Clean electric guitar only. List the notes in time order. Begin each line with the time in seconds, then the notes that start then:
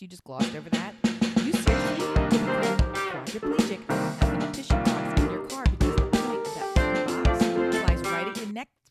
1.99 D#4 G4 A#4
2.48 D#4 G4 A#4
2.79 D#4 G4 C5
3.43 D#4 G4 A#4
5.16 D#4 G4 A#4
5.80 D#4 G4 A#4
6.12 D#4 G4 A#4
7.07 C4 F4 A4
7.56 C4 F4 A4
7.88 C4 F4 C5